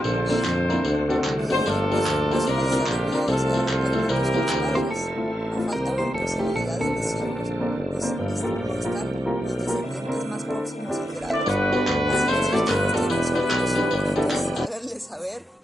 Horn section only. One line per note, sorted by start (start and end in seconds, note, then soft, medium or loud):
0.01 0.29 F4 medium
0.01 0.29 A4 medium
0.01 0.28 C5 medium
0.29 1.07 F4 medium
0.29 1.07 A4 medium
0.29 1.06 C5 medium
1.52 1.66 C5 loud
1.66 2.43 D4 medium
1.66 2.44 F4 medium
1.66 2.48 A4 loud
2.48 2.87 D4 medium
2.48 3.25 F4 medium
2.48 2.88 A#4 loud
2.88 3.26 A#3 medium
2.88 3.26 D4 medium
2.88 3.26 G4 medium
3.29 4.06 C4 medium
3.29 3.68 F4 medium
3.29 3.69 A4 medium
3.70 4.07 F4 medium
3.70 4.07 A4 medium
3.70 4.10 C5 medium
4.10 4.87 E4 medium
4.10 4.88 G4 medium
4.10 4.75 A#4 loud
11.33 11.47 D5 medium
11.47 12.24 D4 medium
11.47 12.24 F#4 medium
11.47 12.29 B4 loud
12.29 12.66 E4 medium
12.29 12.67 A4 medium
12.29 12.53 C5 loud
12.52 12.68 D5 loud
12.68 13.07 D4 medium
12.68 13.07 F4 medium
12.68 12.94 B4 loud
12.93 13.09 A4 medium
13.09 13.34 D4 medium
13.09 13.33 G4 medium
13.09 13.33 B4 medium
13.34 14.12 D4 medium
13.34 14.12 G4 medium
13.34 14.12 B4 medium